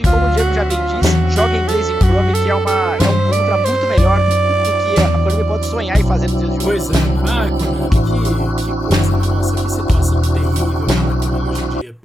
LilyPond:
<<
  \new Staff \with { instrumentName = "Tenor saxophone" } { \time 12/8 \key d \mixolydian \tempo 4. = 61 f'8 fis'8 f'8 fis'8 fis'8 a'8 fis'8 a'8 a'8 c''8 d''8 c''8 | d''2. r2. | r1. | }
  \new Staff \with { instrumentName = "Tonewheel organ" } { \time 12/8 \key d \mixolydian <fis c' d' e''>1. | <fis c' d' e'>1. | <c' d' e' fis'>1. | }
  \new Staff \with { instrumentName = "Fingered electric bass" } { \clef bass \time 12/8 \key d \mixolydian d,4. e,4. fis,4. g,4. | fis,4. e,4. b,,4. c,4. | a,,4. fis,,4. e,,4. b,,4. | }
  \new DrumStaff \with { instrumentName = "Drums" } \drummode { \time 12/8 <hh bd>8 hh8 hh8 <hh sn>8 hh8 hh8 <hh bd>8 hh8 hh8 <hh sn>8 hh8 hh8 | <hh bd>8 hh8 hh8 <hh sn>8 hh8 hh8 <hh bd>8 hh8 hh8 <hh sn>8 hh8 <hh sn>8 | <hh bd>8 hh8 hh8 <hh sn>8 hh8 hh8 <hh bd>8 hh8 hh8 <hh sn>8 hh8 <hh sn>8 | }
>>